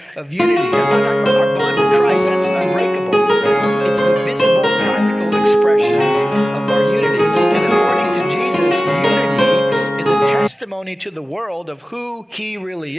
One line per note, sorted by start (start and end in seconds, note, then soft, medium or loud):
0.39 0.56 F4 medium
0.56 0.73 F#4 medium
0.72 2.08 C#3 medium
0.72 0.91 G#4 loud
0.90 2.08 G#3 soft
0.90 1.24 A#4 medium
1.26 1.58 C5 medium
1.59 1.75 A#4 medium
1.77 2.10 G#4 medium
1.94 2.09 F4 medium
2.09 3.44 F#3 medium
2.09 2.43 F#4 medium
2.24 3.41 C#4 medium
2.24 2.77 G#4 medium
2.44 2.60 F#4 medium
2.61 2.78 F4 medium
2.78 3.45 F#4 medium
3.13 3.28 G#4 medium
3.29 3.45 A#4 medium
3.43 4.79 C#3 medium
3.43 3.62 G#4 loud
3.60 4.79 G#3 medium
3.60 3.80 C#5 medium
3.80 3.96 C5 loud
3.98 4.16 C5 medium
4.16 4.39 C#5 medium
4.39 4.63 C5 medium
4.63 5.31 A#4 loud
4.79 5.79 G#2 medium
4.79 4.96 G#3 soft
4.79 6.14 C4 soft
4.79 5.82 D#4 soft
4.97 6.31 G#3 medium
5.32 6.16 G#4 medium
5.80 5.97 A#2 medium
5.80 6.00 F4 medium
5.97 6.15 C3 medium
5.97 6.16 F#4 medium
6.14 7.17 C#3 medium
6.14 6.35 G#4 medium
6.31 7.51 G#3 medium
6.31 6.68 A#4 medium
6.68 7.01 C5 medium
7.03 7.18 A#4 medium
7.17 7.33 D#3 medium
7.17 7.52 G#4 medium
7.34 7.50 F3 medium
7.34 7.52 F4 medium
7.51 8.85 F#3 medium
7.51 7.66 A#3 soft
7.51 8.37 C#4 soft
7.51 7.87 F#4 loud
7.67 8.84 A#3 medium
7.67 8.20 G#4 medium
7.88 7.97 F#4 medium
7.98 8.02 F#4 medium
8.04 8.20 F4 medium
8.20 8.54 F#4 medium
8.37 9.41 C#4 soft
8.54 8.71 F4 medium
8.71 8.87 F#4 medium
8.87 10.21 C#3 medium
8.87 9.03 G#4 loud
9.03 10.38 G#3 medium
9.03 9.37 A#4 medium
9.38 9.71 C5 medium
9.72 10.05 A#4 medium
10.06 10.48 G#4 medium
10.21 10.48 C#3 medium
10.39 10.48 G#3 medium